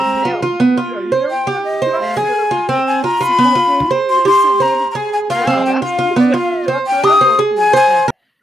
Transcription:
0, 0, Header, 1, 3, 480
1, 0, Start_track
1, 0, Key_signature, -3, "minor"
1, 0, Tempo, 348230
1, 1782, Time_signature, 4, 2, 24, 8
1, 11172, End_track
2, 0, Start_track
2, 0, Title_t, "Flute"
2, 0, Program_c, 0, 73
2, 0, Note_on_c, 0, 82, 81
2, 356, Note_off_c, 0, 82, 0
2, 1800, Note_on_c, 0, 79, 80
2, 2238, Note_off_c, 0, 79, 0
2, 2270, Note_on_c, 0, 75, 74
2, 2713, Note_off_c, 0, 75, 0
2, 2764, Note_on_c, 0, 77, 85
2, 2996, Note_on_c, 0, 80, 94
2, 3016, Note_off_c, 0, 77, 0
2, 3709, Note_on_c, 0, 79, 87
2, 3730, Note_off_c, 0, 80, 0
2, 3946, Note_off_c, 0, 79, 0
2, 3957, Note_on_c, 0, 80, 82
2, 4174, Note_off_c, 0, 80, 0
2, 4187, Note_on_c, 0, 82, 89
2, 4447, Note_on_c, 0, 83, 110
2, 4468, Note_off_c, 0, 82, 0
2, 5395, Note_off_c, 0, 83, 0
2, 5648, Note_on_c, 0, 84, 99
2, 5860, Note_off_c, 0, 84, 0
2, 5890, Note_on_c, 0, 84, 105
2, 6367, Note_on_c, 0, 82, 99
2, 6388, Note_off_c, 0, 84, 0
2, 6764, Note_off_c, 0, 82, 0
2, 6772, Note_on_c, 0, 82, 67
2, 6844, Note_on_c, 0, 80, 85
2, 6865, Note_off_c, 0, 82, 0
2, 7059, Note_off_c, 0, 80, 0
2, 7067, Note_on_c, 0, 80, 80
2, 7150, Note_off_c, 0, 80, 0
2, 7311, Note_on_c, 0, 77, 91
2, 7754, Note_off_c, 0, 77, 0
2, 7798, Note_on_c, 0, 79, 85
2, 7881, Note_off_c, 0, 79, 0
2, 8038, Note_on_c, 0, 77, 77
2, 8478, Note_off_c, 0, 77, 0
2, 8525, Note_on_c, 0, 74, 80
2, 8738, Note_off_c, 0, 74, 0
2, 8759, Note_on_c, 0, 77, 79
2, 9198, Note_off_c, 0, 77, 0
2, 9469, Note_on_c, 0, 79, 96
2, 9709, Note_on_c, 0, 87, 107
2, 9729, Note_off_c, 0, 79, 0
2, 10186, Note_off_c, 0, 87, 0
2, 10442, Note_on_c, 0, 80, 94
2, 10656, Note_off_c, 0, 80, 0
2, 10699, Note_on_c, 0, 80, 91
2, 11128, Note_off_c, 0, 80, 0
2, 11172, End_track
3, 0, Start_track
3, 0, Title_t, "Cuban tres"
3, 0, Program_c, 1, 25
3, 0, Note_on_c, 1, 60, 73
3, 325, Note_off_c, 1, 60, 0
3, 345, Note_on_c, 1, 65, 64
3, 569, Note_off_c, 1, 65, 0
3, 585, Note_on_c, 1, 65, 73
3, 817, Note_off_c, 1, 65, 0
3, 826, Note_on_c, 1, 59, 79
3, 1057, Note_off_c, 1, 59, 0
3, 1068, Note_on_c, 1, 65, 66
3, 1531, Note_off_c, 1, 65, 0
3, 1543, Note_on_c, 1, 72, 66
3, 2008, Note_off_c, 1, 72, 0
3, 2026, Note_on_c, 1, 67, 73
3, 2490, Note_off_c, 1, 67, 0
3, 2506, Note_on_c, 1, 72, 73
3, 2970, Note_off_c, 1, 72, 0
3, 2986, Note_on_c, 1, 68, 69
3, 3450, Note_off_c, 1, 68, 0
3, 3459, Note_on_c, 1, 65, 68
3, 3694, Note_off_c, 1, 65, 0
3, 3705, Note_on_c, 1, 60, 76
3, 4170, Note_off_c, 1, 60, 0
3, 4189, Note_on_c, 1, 65, 69
3, 4403, Note_off_c, 1, 65, 0
3, 4419, Note_on_c, 1, 65, 76
3, 4654, Note_off_c, 1, 65, 0
3, 4667, Note_on_c, 1, 59, 72
3, 4898, Note_off_c, 1, 59, 0
3, 4898, Note_on_c, 1, 65, 69
3, 5366, Note_off_c, 1, 65, 0
3, 5384, Note_on_c, 1, 72, 72
3, 5850, Note_off_c, 1, 72, 0
3, 5859, Note_on_c, 1, 67, 74
3, 6327, Note_off_c, 1, 67, 0
3, 6343, Note_on_c, 1, 72, 67
3, 6809, Note_off_c, 1, 72, 0
3, 6824, Note_on_c, 1, 68, 73
3, 7290, Note_off_c, 1, 68, 0
3, 7305, Note_on_c, 1, 65, 73
3, 7537, Note_off_c, 1, 65, 0
3, 7542, Note_on_c, 1, 60, 76
3, 8009, Note_off_c, 1, 60, 0
3, 8022, Note_on_c, 1, 65, 67
3, 8234, Note_off_c, 1, 65, 0
3, 8251, Note_on_c, 1, 65, 71
3, 8490, Note_off_c, 1, 65, 0
3, 8496, Note_on_c, 1, 59, 81
3, 8732, Note_off_c, 1, 59, 0
3, 8735, Note_on_c, 1, 65, 70
3, 9205, Note_off_c, 1, 65, 0
3, 9207, Note_on_c, 1, 72, 75
3, 9448, Note_off_c, 1, 72, 0
3, 9697, Note_on_c, 1, 67, 80
3, 9932, Note_off_c, 1, 67, 0
3, 9937, Note_on_c, 1, 72, 71
3, 10173, Note_off_c, 1, 72, 0
3, 10183, Note_on_c, 1, 68, 82
3, 10648, Note_off_c, 1, 68, 0
3, 10659, Note_on_c, 1, 72, 83
3, 11126, Note_off_c, 1, 72, 0
3, 11172, End_track
0, 0, End_of_file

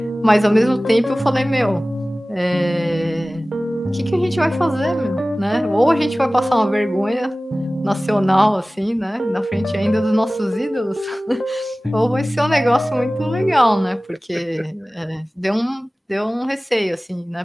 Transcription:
0, 0, Header, 1, 2, 480
1, 0, Start_track
1, 0, Tempo, 666667
1, 858, Time_signature, 4, 2, 24, 8
1, 10210, End_track
2, 0, Start_track
2, 0, Title_t, "Tine electric piano"
2, 0, Program_c, 0, 4
2, 0, Note_on_c, 0, 48, 58
2, 0, Note_on_c, 0, 58, 66
2, 0, Note_on_c, 0, 63, 63
2, 0, Note_on_c, 0, 70, 86
2, 341, Note_off_c, 0, 70, 0
2, 350, Note_off_c, 0, 58, 0
2, 367, Note_on_c, 0, 67, 83
2, 380, Note_on_c, 0, 55, 65
2, 602, Note_off_c, 0, 55, 0
2, 612, Note_on_c, 0, 72, 91
2, 619, Note_off_c, 0, 67, 0
2, 628, Note_on_c, 0, 60, 74
2, 676, Note_off_c, 0, 72, 0
2, 689, Note_off_c, 0, 60, 0
2, 749, Note_on_c, 0, 73, 92
2, 765, Note_on_c, 0, 61, 73
2, 827, Note_off_c, 0, 48, 0
2, 831, Note_off_c, 0, 63, 0
2, 858, Note_on_c, 0, 46, 59
2, 859, Note_off_c, 0, 61, 0
2, 862, Note_on_c, 0, 56, 56
2, 868, Note_on_c, 0, 61, 62
2, 1549, Note_off_c, 0, 46, 0
2, 1551, Note_off_c, 0, 56, 0
2, 1554, Note_off_c, 0, 61, 0
2, 1813, Note_on_c, 0, 51, 55
2, 1818, Note_on_c, 0, 55, 45
2, 1823, Note_on_c, 0, 61, 58
2, 2164, Note_off_c, 0, 73, 0
2, 2532, Note_on_c, 0, 70, 81
2, 2545, Note_on_c, 0, 58, 66
2, 2747, Note_off_c, 0, 51, 0
2, 2749, Note_off_c, 0, 55, 0
2, 2751, Note_off_c, 0, 61, 0
2, 2770, Note_on_c, 0, 44, 61
2, 2776, Note_on_c, 0, 55, 57
2, 2780, Note_on_c, 0, 60, 67
2, 3226, Note_off_c, 0, 70, 0
2, 3232, Note_off_c, 0, 58, 0
2, 3251, Note_on_c, 0, 72, 74
2, 3253, Note_off_c, 0, 60, 0
2, 3262, Note_on_c, 0, 60, 67
2, 3482, Note_off_c, 0, 72, 0
2, 3483, Note_off_c, 0, 60, 0
2, 3490, Note_on_c, 0, 72, 85
2, 3503, Note_on_c, 0, 60, 69
2, 3717, Note_off_c, 0, 72, 0
2, 3724, Note_off_c, 0, 60, 0
2, 3731, Note_on_c, 0, 74, 102
2, 3742, Note_on_c, 0, 62, 78
2, 3840, Note_off_c, 0, 74, 0
2, 3849, Note_off_c, 0, 62, 0
2, 3973, Note_on_c, 0, 75, 95
2, 3982, Note_on_c, 0, 63, 79
2, 4198, Note_off_c, 0, 75, 0
2, 4203, Note_off_c, 0, 63, 0
2, 4214, Note_on_c, 0, 70, 88
2, 4219, Note_on_c, 0, 58, 70
2, 4569, Note_off_c, 0, 70, 0
2, 4572, Note_off_c, 0, 58, 0
2, 4590, Note_on_c, 0, 72, 86
2, 4603, Note_on_c, 0, 60, 63
2, 4665, Note_off_c, 0, 44, 0
2, 4668, Note_off_c, 0, 55, 0
2, 5405, Note_on_c, 0, 50, 55
2, 5410, Note_off_c, 0, 60, 0
2, 5411, Note_on_c, 0, 54, 50
2, 5419, Note_on_c, 0, 60, 58
2, 6103, Note_off_c, 0, 50, 0
2, 6105, Note_off_c, 0, 72, 0
2, 6106, Note_off_c, 0, 54, 0
2, 6109, Note_off_c, 0, 60, 0
2, 6622, Note_on_c, 0, 70, 97
2, 6853, Note_on_c, 0, 43, 56
2, 6858, Note_on_c, 0, 53, 47
2, 6862, Note_on_c, 0, 58, 54
2, 6945, Note_on_c, 0, 74, 94
2, 6949, Note_off_c, 0, 70, 0
2, 7101, Note_on_c, 0, 72, 87
2, 7106, Note_off_c, 0, 74, 0
2, 7189, Note_off_c, 0, 43, 0
2, 7192, Note_off_c, 0, 53, 0
2, 7194, Note_off_c, 0, 58, 0
2, 7415, Note_on_c, 0, 70, 80
2, 7429, Note_off_c, 0, 72, 0
2, 7565, Note_off_c, 0, 70, 0
2, 7579, Note_on_c, 0, 69, 82
2, 7894, Note_on_c, 0, 67, 74
2, 7908, Note_off_c, 0, 69, 0
2, 8211, Note_on_c, 0, 72, 77
2, 8225, Note_off_c, 0, 67, 0
2, 8437, Note_off_c, 0, 72, 0
2, 8530, Note_on_c, 0, 46, 59
2, 8533, Note_on_c, 0, 56, 53
2, 8536, Note_on_c, 0, 62, 62
2, 9017, Note_on_c, 0, 77, 96
2, 9181, Note_on_c, 0, 75, 91
2, 9182, Note_off_c, 0, 77, 0
2, 9339, Note_on_c, 0, 72, 84
2, 9344, Note_off_c, 0, 75, 0
2, 9482, Note_off_c, 0, 46, 0
2, 9487, Note_off_c, 0, 56, 0
2, 9488, Note_off_c, 0, 62, 0
2, 9491, Note_on_c, 0, 46, 46
2, 9495, Note_on_c, 0, 56, 45
2, 9497, Note_on_c, 0, 62, 50
2, 9662, Note_on_c, 0, 69, 72
2, 9668, Note_off_c, 0, 72, 0
2, 9710, Note_off_c, 0, 46, 0
2, 9712, Note_off_c, 0, 56, 0
2, 9713, Note_off_c, 0, 62, 0
2, 9824, Note_off_c, 0, 69, 0
2, 9831, Note_on_c, 0, 70, 67
2, 10048, Note_off_c, 0, 70, 0
2, 10210, End_track
0, 0, End_of_file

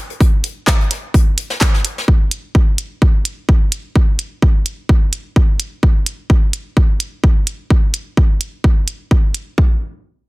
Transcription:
0, 0, Header, 1, 2, 480
1, 0, Start_track
1, 0, Tempo, 468750
1, 210, Time_signature, 4, 2, 24, 8
1, 10536, End_track
2, 0, Start_track
2, 0, Title_t, "Drums"
2, 101, Note_on_c, 9, 42, 40
2, 203, Note_off_c, 9, 42, 0
2, 208, Note_on_c, 9, 42, 74
2, 210, Note_on_c, 9, 36, 119
2, 311, Note_off_c, 9, 42, 0
2, 312, Note_off_c, 9, 36, 0
2, 450, Note_on_c, 9, 42, 85
2, 452, Note_off_c, 9, 42, 0
2, 452, Note_on_c, 9, 42, 72
2, 554, Note_off_c, 9, 42, 0
2, 690, Note_on_c, 9, 36, 112
2, 690, Note_on_c, 9, 39, 86
2, 690, Note_on_c, 9, 42, 80
2, 694, Note_on_c, 9, 38, 122
2, 792, Note_off_c, 9, 39, 0
2, 793, Note_off_c, 9, 36, 0
2, 793, Note_off_c, 9, 42, 0
2, 796, Note_off_c, 9, 38, 0
2, 828, Note_on_c, 9, 42, 42
2, 929, Note_off_c, 9, 42, 0
2, 929, Note_on_c, 9, 38, 38
2, 929, Note_on_c, 9, 42, 61
2, 930, Note_off_c, 9, 42, 0
2, 930, Note_on_c, 9, 42, 95
2, 1032, Note_off_c, 9, 38, 0
2, 1033, Note_off_c, 9, 42, 0
2, 1170, Note_on_c, 9, 36, 117
2, 1170, Note_on_c, 9, 42, 85
2, 1272, Note_off_c, 9, 42, 0
2, 1273, Note_off_c, 9, 36, 0
2, 1411, Note_on_c, 9, 42, 88
2, 1415, Note_off_c, 9, 42, 0
2, 1415, Note_on_c, 9, 42, 62
2, 1517, Note_off_c, 9, 42, 0
2, 1537, Note_on_c, 9, 38, 45
2, 1640, Note_off_c, 9, 38, 0
2, 1645, Note_on_c, 9, 42, 83
2, 1650, Note_on_c, 9, 36, 111
2, 1650, Note_on_c, 9, 39, 85
2, 1652, Note_on_c, 9, 38, 96
2, 1748, Note_off_c, 9, 42, 0
2, 1752, Note_off_c, 9, 39, 0
2, 1753, Note_off_c, 9, 36, 0
2, 1755, Note_off_c, 9, 38, 0
2, 1784, Note_on_c, 9, 38, 50
2, 1886, Note_off_c, 9, 38, 0
2, 1888, Note_on_c, 9, 42, 58
2, 1890, Note_off_c, 9, 42, 0
2, 1890, Note_on_c, 9, 42, 87
2, 1992, Note_off_c, 9, 42, 0
2, 2029, Note_on_c, 9, 38, 47
2, 2130, Note_on_c, 9, 36, 110
2, 2131, Note_off_c, 9, 38, 0
2, 2233, Note_off_c, 9, 36, 0
2, 2370, Note_on_c, 9, 42, 86
2, 2472, Note_off_c, 9, 42, 0
2, 2610, Note_on_c, 9, 36, 110
2, 2713, Note_off_c, 9, 36, 0
2, 2849, Note_on_c, 9, 42, 90
2, 2952, Note_off_c, 9, 42, 0
2, 3090, Note_on_c, 9, 36, 113
2, 3193, Note_off_c, 9, 36, 0
2, 3330, Note_on_c, 9, 42, 87
2, 3433, Note_off_c, 9, 42, 0
2, 3570, Note_on_c, 9, 36, 110
2, 3673, Note_off_c, 9, 36, 0
2, 3809, Note_on_c, 9, 42, 87
2, 3912, Note_off_c, 9, 42, 0
2, 4050, Note_on_c, 9, 36, 105
2, 4153, Note_off_c, 9, 36, 0
2, 4290, Note_on_c, 9, 42, 83
2, 4393, Note_off_c, 9, 42, 0
2, 4530, Note_on_c, 9, 36, 102
2, 4633, Note_off_c, 9, 36, 0
2, 4770, Note_on_c, 9, 42, 86
2, 4873, Note_off_c, 9, 42, 0
2, 5010, Note_on_c, 9, 36, 113
2, 5113, Note_off_c, 9, 36, 0
2, 5250, Note_on_c, 9, 42, 84
2, 5353, Note_off_c, 9, 42, 0
2, 5490, Note_on_c, 9, 36, 107
2, 5592, Note_off_c, 9, 36, 0
2, 5730, Note_on_c, 9, 42, 83
2, 5833, Note_off_c, 9, 42, 0
2, 5970, Note_on_c, 9, 36, 101
2, 6072, Note_off_c, 9, 36, 0
2, 6210, Note_on_c, 9, 42, 76
2, 6312, Note_off_c, 9, 42, 0
2, 6450, Note_on_c, 9, 36, 103
2, 6552, Note_off_c, 9, 36, 0
2, 6690, Note_on_c, 9, 42, 86
2, 6793, Note_off_c, 9, 42, 0
2, 6930, Note_on_c, 9, 36, 108
2, 7032, Note_off_c, 9, 36, 0
2, 7169, Note_on_c, 9, 42, 79
2, 7272, Note_off_c, 9, 42, 0
2, 7409, Note_on_c, 9, 36, 106
2, 7512, Note_off_c, 9, 36, 0
2, 7649, Note_on_c, 9, 42, 79
2, 7752, Note_off_c, 9, 42, 0
2, 7889, Note_on_c, 9, 36, 103
2, 7992, Note_off_c, 9, 36, 0
2, 8129, Note_on_c, 9, 42, 78
2, 8232, Note_off_c, 9, 42, 0
2, 8369, Note_on_c, 9, 36, 98
2, 8472, Note_off_c, 9, 36, 0
2, 8609, Note_on_c, 9, 42, 86
2, 8712, Note_off_c, 9, 42, 0
2, 8849, Note_on_c, 9, 36, 105
2, 8952, Note_off_c, 9, 36, 0
2, 9089, Note_on_c, 9, 42, 81
2, 9191, Note_off_c, 9, 42, 0
2, 9329, Note_on_c, 9, 36, 102
2, 9432, Note_off_c, 9, 36, 0
2, 9569, Note_on_c, 9, 42, 80
2, 9672, Note_off_c, 9, 42, 0
2, 9809, Note_on_c, 9, 36, 97
2, 9912, Note_off_c, 9, 36, 0
2, 10536, End_track
0, 0, End_of_file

